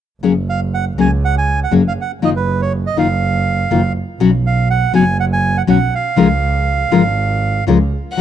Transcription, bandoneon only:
0.49 F5
0.74 F#5
1.00 G#5
1.25 F#5
1.38 G#5
1.64 F#5
1.88 F5
2.01 F#5
2.25 D#5
2.36 B4
2.62 C#5
2.87 D#5
2.99 F5
4.46 F5
4.70 F#5
4.95 G#5
5.20 F#5
5.33 G#5
5.57 F#5
5.70 F#5
5.95 F5

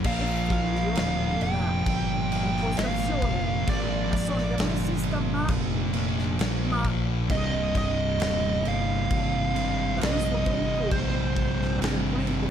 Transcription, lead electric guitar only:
0.06 F5
0.52 F5
1.43 G5
2.78 F5
3.69 D5
7.31 D#5
7.77 D#5
8.68 F5
10.03 D#5
10.92 C5

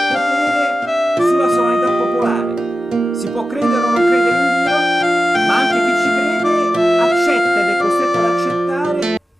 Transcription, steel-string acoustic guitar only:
Already playing: D4 G4
0.11 C4
0.47 D4
0.82 C4
1.17 F3
1.52 A#3
1.87 G4
2.22 A#3
2.57 D#4
2.91 A#3
3.27 D#4
3.62 A#3
3.96 F3
4.31 F3
4.66 D4
5.00 F3
5.35 A3
5.70 F3
6.05 A3
6.39 F3
6.74 F3
7.10 F3
7.45 C4
7.80 F3
8.14 F3
8.50 F3
8.85 G3
9.02 A3

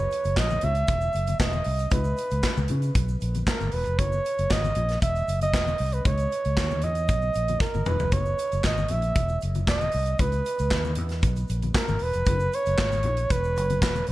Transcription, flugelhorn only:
Already playing: C#5
0.38 D#5
0.64 E5
1.41 D#5
1.93 B4
3.48 A#4
3.73 B4
3.99 C#5
4.52 D#5
5.02 E5
5.43 D#5
5.94 B4
6.06 C#5
6.84 D#5
7.61 A#4
7.87 B4
8.13 C#5
8.65 D#5
8.91 E5
9.69 D#5
10.20 B4
11.76 A#4
12.03 B4
12.55 C#5
13.31 B4
13.83 B4

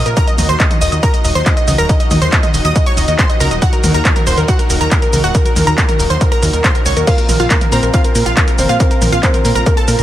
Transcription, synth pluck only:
0.06 A#4
0.17 A#4 A#5
0.27 D#5
0.38 D#5
0.49 C5 C6
0.60 D#5
0.70 D#5
0.81 D#5 D#6
0.92 D#5
1.03 A#4 A#5
1.14 D#5
1.25 D#5
1.35 C5 C6
1.46 D#5
1.57 D#5
1.68 D#5
1.78 A#4 A#5
1.89 D#5
2.00 D#5
2.11 D#5
2.22 C5 C6
2.33 D#5
2.43 D#5
2.54 D#5
2.65 D#5 D#6
2.76 D#5
2.86 C#5 C#6
2.97 D#5
3.08 D#5
3.19 C5 C6
3.30 D#5
3.40 A#4 A#5
3.51 D#5
3.62 F#4 F#5
3.73 A#4
3.84 A#4
3.94 A#4 A#5
4.05 A#4
4.16 A#4
4.27 C5 C6
4.38 A#4
4.48 F#4 F#5
4.59 A#4
4.70 A#4
4.81 A#4 A#5
4.92 A#4
5.02 A#4
5.13 A#4
5.24 F#4 F#5
5.35 A#4
5.46 A#4
5.56 A#4
5.67 A#4 A#5
5.78 A#4
5.89 A#4
5.99 A#4
6.10 C5 C6
6.21 A#4
6.32 A#4 A#5
6.42 A#4
6.53 A#4
6.64 C5 C6
6.75 A#4
6.86 C#5 C#6
6.97 A#4
7.07 F4 F5
7.18 A#4
7.29 A#4
7.40 F4 F5
7.51 A#4
7.61 A#4
7.72 A#4 A#5
7.83 A#4
7.94 F4 F5
8.05 A#4
8.15 A#4
8.26 F4 F5
8.37 A#4
8.48 A#4
8.59 A#4
8.69 F4 F5
8.80 A#4
8.91 A#4
9.02 A#4
9.12 F4 F5
9.23 A#4
9.34 A#4
9.45 A#4
9.55 A#4 A#5
9.66 A#4
9.77 A4 A5
9.88 A#4
9.99 A#4

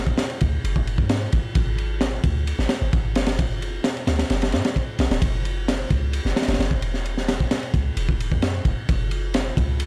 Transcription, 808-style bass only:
Already playing: F#1
0.42 D2
0.64 F#1
0.98 G#2
1.33 G#1
1.55 G#1
2.24 D2
2.59 G#1
2.82 G#1
2.93 G#1
3.16 F#1
4.07 D2
4.30 F#1
4.53 G#2
4.99 B1
5.11 D1
5.22 F#1
5.91 C#2
6.25 F#1
6.48 F#1
6.59 F#1
6.82 E1
7.74 C#2
7.97 E1
8.32 F#2
8.65 F#1
8.89 F#1
9.57 C#2

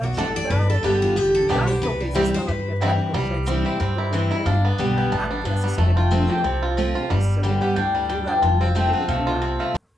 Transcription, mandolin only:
0.17 A3 F#4 D5 A5
0.83 B3 G4 D5 A5
1.49 B3 G4 D5 A5
2.14 C4 E4 C5 G5
2.80 C4 E4 C5 G5
3.79 C5
4.31 E5
4.46 F5
4.64 A4
4.79 D5
4.97 G5
5.12 A5
5.78 A5
5.96 G5
6.11 E5
6.29 G5
6.44 A5
7.61 F#5
7.76 G5
7.95 B4
8.09 D5
8.27 G5
8.42 A5
8.60 F5
8.75 G5
8.93 F#5
9.08 F5
9.26 A4
9.59 F5

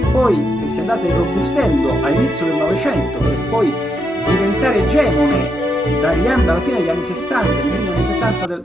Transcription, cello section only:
0.04 A3
0.82 C#4
1.62 E4
3.21 D4
3.99 E4
4.79 D4
5.58 D4
6.38 B3
7.17 D4
7.96 F#4

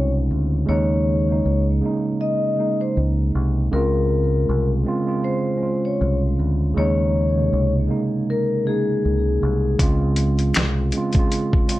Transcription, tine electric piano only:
Already playing: C#3 G#3 C4 C#4 D#4 F4
0.65 C#3 G#3 A#3
0.70 D#4
1.27 C#3 G#3 A#3
1.32 D#4
1.81 C#3 G#3 A#3
1.85 D#4
2.55 C#3 G#3 A#3
2.60 D#4
3.71 C#3 G#3 C4
3.76 F4
4.84 C#3 G#3 C4
4.89 F4
5.04 C#3 G#3 C4
5.09 F4
5.58 G#3 C#4
5.63 F4
6.74 C#3 G#3 A#3
6.80 D#4
7.34 C#3 G#3 A#3
7.39 C3
7.87 C#3 G#3 A#3
7.91 D#4
8.65 C#3 G#3 A#3
8.69 D#4
9.78 C#3 G#3 C4
9.83 F4
10.93 C#3 G#3 C4
10.97 F4
11.14 C#3 G#3 C4
11.19 F4
11.67 G#3 C4 C#4
11.72 F4

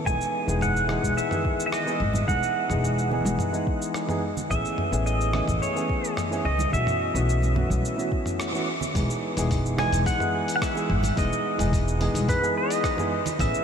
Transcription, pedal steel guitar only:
0.06 G#5
0.62 F#5
1.17 E5
1.66 E5
1.73 D#5
2.28 F#5
4.51 E5
5.06 D#5
5.62 C#5
6.45 D#5
6.73 E5
9.79 G#5
10.06 F#5
10.56 F#5
10.63 E5
11.18 D#5
12.29 B4
12.57 D#5
13.40 E5

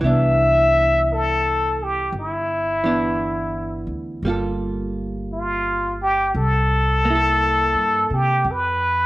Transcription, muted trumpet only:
0.05 E5
1.13 A4
1.83 G4
2.19 E4
5.33 F4
6.02 G4
6.36 A4
8.14 G4
8.51 B4

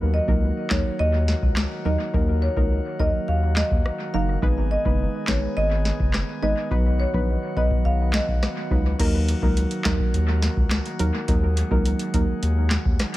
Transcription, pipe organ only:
Already playing: D#3 F#3 A#3 F#4
4.42 D#3 G#3 B3 G#4
6.71 F#3 F#4
9.00 D#3 F#3 A#3 F#4
11.28 G#3

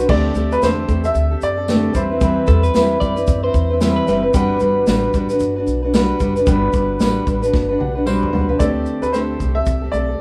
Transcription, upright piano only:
Already playing: C5
0.10 D5
0.52 B4
0.63 C5
1.05 E5
1.43 D5
1.96 C5
8.07 C5
8.59 D5
9.02 B4
9.12 C5
9.55 E5
9.92 D5

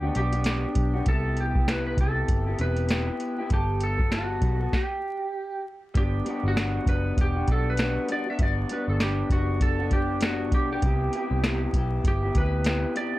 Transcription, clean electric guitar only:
0.02 B3 D4 F#4
0.15 G3 B3 D4 F#4
0.32 B3 D4 F#4
0.45 G3 B3 D4 F#4
0.66 B3 D4
0.94 B3 D4 F#4
1.07 C3 B3 E4 G4
1.55 B3 E4 G4
1.68 C3 B3 E4 G4
1.98 C3 B3 E4
2.02 G4
2.46 E4 G4
2.51 B3
2.59 C3 B3 E4 G4
2.89 C3 B3 E4 G4
3.07 B3 E4 G4
3.38 B3 E4 G4
3.50 G3 B3 A4
3.98 B3 F#4 A4
4.10 G3 B3 F#4 A4
4.41 G3 B3 F#4 A4
4.60 B3 F#4 A4
5.94 G3 B3 D4
6.25 G3 B3 D4 F#4
6.56 G3 B3 D4 F#4
6.85 G3 B3 D4
6.90 F#4
7.36 B3 D4 F#4
7.47 G3 B3 D4
7.51 F#4
7.79 G3 B3 D4 F#4
8.08 G3 B3 D4 F#4
8.26 B3 D4 F#4
8.39 G3 B3 D4 F#4
8.70 G3 B3 D4 F#4
8.99 G3 B3 D4
9.30 G3 B3 D4 F#4
9.79 B3 D4 F#4
9.90 G3 B3 D4
10.21 G3 B3 D4 F#4
10.51 G3 B3 D4 F#4
10.70 B3 D4 F#4
10.83 C3 B3 E4 G4
11.13 C3 B3 E4
11.17 G4
11.44 C3 B3 E4 G4
11.76 B3 E4 G4
12.23 B3 E4 G4
12.35 C3 B3 E4 G4
12.65 C3 B3 E4 G4
12.95 C3 B3 E4 G4
13.13 G4

